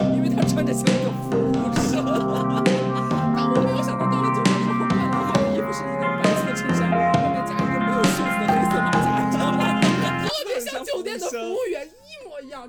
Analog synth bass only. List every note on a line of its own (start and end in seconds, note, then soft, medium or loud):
0.00 0.37 C2 medium
0.42 0.82 C2 medium
0.87 1.27 C2 loud
1.32 1.71 C2 medium
1.77 2.56 C2 medium
2.67 3.06 C2 medium
3.11 3.50 D#2 medium
3.56 3.95 C2 medium
4.01 4.40 C2 medium
4.45 4.85 C2 medium
4.90 5.30 C2 medium
5.35 6.14 C#2 medium
6.25 6.64 C#2 medium
6.69 7.09 F2 medium
7.14 7.53 C#2 loud
7.59 7.98 C#2 medium
8.03 8.43 C#2 medium
8.48 8.88 C#2 loud
8.93 9.72 F1 medium
9.83 10.22 F1 medium